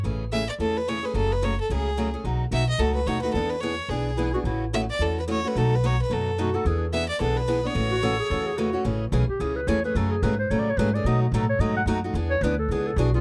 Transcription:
X:1
M:4/4
L:1/16
Q:"Swing" 1/4=218
K:A
V:1 name="Violin"
z4 e2 d2 A2 B2 c2 B2 | A2 B2 c2 A2 G6 z2 | z4 e2 ^d2 A2 B2 c2 B2 | A2 B2 c4 G6 z2 |
z4 e2 d2 A2 B2 c2 B2 | A2 B2 c2 B2 A6 z2 | z4 e2 d2 A2 B4 c2- | c12- c2 z2 |
z16 | z16 | z16 | z16 |]
V:2 name="Clarinet"
z16 | z16 | z16 | z12 E2 F2 |
E3 z12 z | z12 F2 A2 | G3 z12 z | z2 F2 A2 G2 A2 G2 F4 |
z6 =G2 ^G2 B2 c2 B2 | A2 G2 B2 =c2 (3^c2 d2 c2 B2 d2 | ^d2 F2 A2 c2 d2 f2 z4 | z2 c2 B2 A2 G2 A2 F2 =F2 |]
V:3 name="Steel-string acoustic guitar"
[C,E,A,CG]2 z2 [C,E,A,CG]2 z2 [C,E,A,CG]2 z2 [C,E,A,CG]2 [A,CG]2 | [C,F,A,CG]2 z2 [C,F,A,CG]2 z2 [C,F,A,CG]2 z2 [C,F,A,CG]2 [A,CG]2 | [B,,F,A,^DF]2 z2 [B,,F,A,DF]2 z2 [B,,F,A,DF]2 z2 [B,,F,A,DF]2 [A,DF]2 | [E,B,DG]2 z2 [E,B,DG]2 z2 [E,B,DG]2 z2 [E,B,DG]2 [B,DG]2 |
[C,E,A,CF]2 z2 [C,E,A,CF]2 z2 [C,E,A,CF]2 z2 [C,E,A,CF]2 [A,CF]2 | [B,,F,A,^DF]2 z2 [B,,F,A,DF]2 z2 [B,,F,A,DF]2 z2 [B,,F,A,DF]2 [A,DF]2 | [E,B,DG]2 z2 [E,B,DG]2 z2 [E,B,DG]2 z2 [E,B,DG]2 [B,DG]2 | [C,E,A,CF]2 z2 [C,E,A,CF]2 z2 [C,E,A,CF]2 z2 [C,E,A,CF]2 [A,CF]2 |
[C,E,A,CG]2 z2 [C,E,A,CG]2 z2 [C,E,A,CG]2 z2 [C,E,A,CG]2 [A,CG]2 | [C,F,A,CG]2 z2 [C,F,A,CG]2 z2 [C,F,A,CG]2 z2 [C,F,A,CG]2 [A,CG]2 | [B,,F,A,^DF]2 z2 [B,,F,A,DF]2 z2 [B,,F,A,DF]2 z2 [B,,F,A,DF]2 [A,DF]2 | [E,B,DG]2 z2 [E,B,DG]2 z2 [E,B,DG]2 z2 [E,B,DG]2 [B,DG]2 |]
V:4 name="Upright bass" clef=bass
A,,,8 E,,8 | F,,,8 C,,8 | B,,,4 B,,,4 C,,4 ^D,,4 | E,,8 B,,,8 |
A,,,8 E,,8 | B,,,8 F,,8 | E,,8 B,,,8 | A,,,8 E,,8 |
A,,,4 B,,,2 z2 C,,4 E,,4 | F,,4 G,,4 A,,4 G,,4 | B,,4 A,,4 G,,4 F,,4 | E,,4 D,,4 C,,4 B,,,4 |]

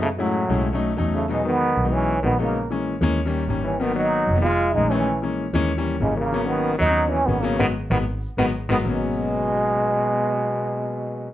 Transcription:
X:1
M:4/4
L:1/16
Q:1/4=190
K:G#m
V:1 name="Trombone"
=A,2 F,8 z4 A,2 | G,2 B,6 C4 B,2 A,2- | A,2 z12 C2 | B,2 D6 =F4 _E2 C2- |
C2 z8 z2 G,2 A,2- | A,2 B,4 D4 C2 B,2 A,2 | B,2 z2 B,2 z4 B,2 z2 B,2 | G,16- |
G,16 |]
V:2 name="Grand piano"
z2 [G,=A,CE]3 z [G,A,CE]2 z [F,A,CD]2 z [F,A,CD]3 z | [F,G,B,D]4- [F,G,B,D] z2 [F,G,B,D]3 z2 [F,G,B,D] z [F,G,B,D]2 | z2 [E,G,A,C]3 z [E,G,A,C]2 z [D,=G,A,C]2 z [D,G,A,C]3 z | [D,F,A,B,]4- [D,F,A,B,] z2 [D,F,A,B,] z4 [_E,G,=A,C] z [E,G,A,C]2 |
z2 [E,G,A,C]3 z [E,G,A,C]2 z [E,=G,A,C]2 z [E,G,A,C]3 z | [F,A,B,C]4- [F,A,B,C] z2 [F,A,B,C]3 z2 [F,A,B,C] z [F,A,B,C]2 | [F,G,B,]2 z2 [F,G,B,]2 z4 [F,G,B,]2 z2 [F,G,B,]2 | [F,A,B,C]16- |
[F,A,B,C]16 |]
V:3 name="Trombone" clef=bass
C,2 =A,,8 z4 C,2 | B,,2 D,6 E,4 D,2 C,2- | C,2 z12 E,2 | D,2 F,6 G,4 G,2 E,2- |
E,2 z8 z2 C,2 C,2- | C,2 D,4 F,4 E,2 D,2 C,2 | D,2 z2 D,2 z4 D,2 z2 D,2 | B,,16- |
B,,16 |]
V:4 name="Double bass" clef=bass
F,,6 B,,,6 E,,4- | E,,6 B,,,6 A,,,4- | A,,,6 D,,6 G,,,4- | G,,,6 ^E,,,6 A,,,4- |
A,,,6 D,,6 G,,,4- | G,,,6 D,,6 G,,,4 | G,,,2 z2 G,,,2 z4 G,,,2 z2 G,,,2 | G,,,16- |
G,,,16 |]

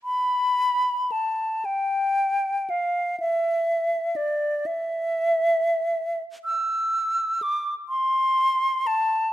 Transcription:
X:1
M:6/8
L:1/8
Q:3/8=39
K:Ephr
V:1 name="Flute"
b2 a g2 f | e2 d e3 | e'2 d' c'2 a |]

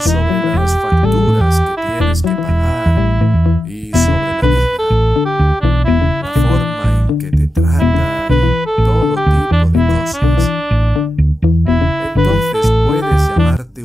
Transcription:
X:1
M:4/4
L:1/16
Q:"Swing 16ths" 1/4=124
K:Edor
V:1 name="Cor anglais"
E4 G4 A3 G3 E2 | D2 E12 z2 | E4 B3 A4 G3 D2 | E3 D8 z4 z |
E4 B3 A4 G3 D2 | E3 D8 z4 z | E4 B3 A4 G3 D2 |]
V:2 name="Clean electric guitar" clef=bass
E,2 F, E,2 z3 G,2 z6 | E,2 F, E,2 z3 G,2 E,2 E,2 z2 | B,, C,2 z D, z4 z D,2 z2 E,2 | B,, C,2 z D, E,2 z3 D,2 z2 E,2 |
B,, C,2 z D, E,2 z3 D,2 z4 | B,, E,2 z D, E,2 z3 D,2 z2 E,2 | B,, C,2 z D, E,2 z3 D,2 z2 E,2 |]
V:3 name="Fingered electric bass" clef=bass
E,,,2 z2 E,,,2 z E,, A,,,2 A,, E,,2 z3 | E,,,2 z2 E,,,2 z E,, A,,,2 A,, E,,2 z3 | E,,,2 z2 B,,,2 z2 A,,,2 z2 D,, z B,,,2 | E,,,2 z2 B,,,2 z2 A,,,2 z2 D,, z E,,2 |
E,,,2 z2 B,,,2 z2 A,,,2 z2 D,, z E,,2 | E,,,2 z2 B,,,2 z2 A,,,2 z2 D,, z E,,2 | E,,,2 z2 G,,,2 z2 A,,,2 z2 D,, z E,,2 |]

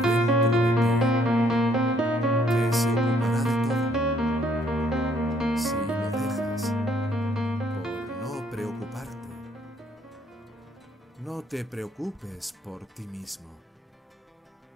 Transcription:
X:1
M:4/4
L:1/8
Q:1/4=123
K:Bbdor
V:1 name="Grand piano"
F D F B, C B, B, C | E D F B, C B, B, C | D B, E B, C B, B, D | E C E B, C B, B, C |
F D F B, C B, B, C | E D F B, C B, B, C | D B, E B, C B, B, D |]
V:2 name="Cello section" clef=bass
B,,8 | B,,8 | E,,8 | A,,8 |
B,,8 | B,,8 | E,,8 |]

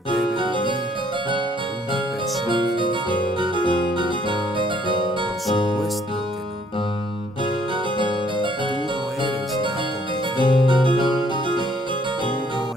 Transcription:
X:1
M:3/4
L:1/16
Q:1/4=100
K:Db
V:1 name="Harpsichord"
[FA]2 [GB] [Ac] [Ad]2 [ce] [df] [dg]2 [Bd]2 | [df]2 [ce] [Bd] [df]2 [ce] [Bd] [Ac]2 [GB] [FA] | [FA]2 [GB] [Ac] [Bd]2 [ce] [df] [ce]2 [Bd]2 | [EA]8- [EA]2 z2 |
[FA]2 [GB] [Ac] [Ad]2 [ce] [df] [dg]2 [Bd]2 | [df]2 [ce] [Bd] [df]2 [ce] [Bd] [Ac]2 [GB] [FA] | [K:Bbdor] [DF]2 [EG] [FA] [FB]2 [Ac] [Bd] [Ac]2 [GB]2 |]
V:2 name="Harpsichord" clef=bass
D,4 D4 D,4 | D,4 B,,4 G,,4 | F,,4 A,,4 G,,4 | A,,4 A,4 A,,4 |
D,4 A,,4 D,4 | D,4 E,4 C,4 | [K:Bbdor] D,4 D4 E,4 |]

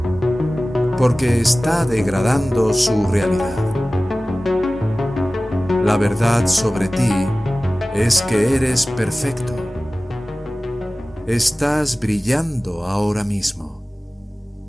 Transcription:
X:1
M:4/4
L:1/16
Q:1/4=85
K:Bmix
V:1 name="Synth arpeggio sound" clef=bass
F,, B,, D, B,, B,, F, D,, F,, B,, D, B,, F,, B,, F,, B,, B,, | A, F,, F, C A,, C, F,, A, F,, F, C A,, C, F,, A, F,, | F, C A,, C, F,, A, F,, F, C A,, C, F,, A, F,, F, C | D,, F,, B,, D, B,, B,, F, D,, F,, B,, D, B,, B,, F, D,, F,, |
B,, D, B,, B,, F, D,, F,, B,, D, B,, B,, B,, F,, F, B,, F,, |]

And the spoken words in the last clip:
porque está degradando su realidad. La verdad sobre ti es que eres perfecto. Estás brillando ahora mismo.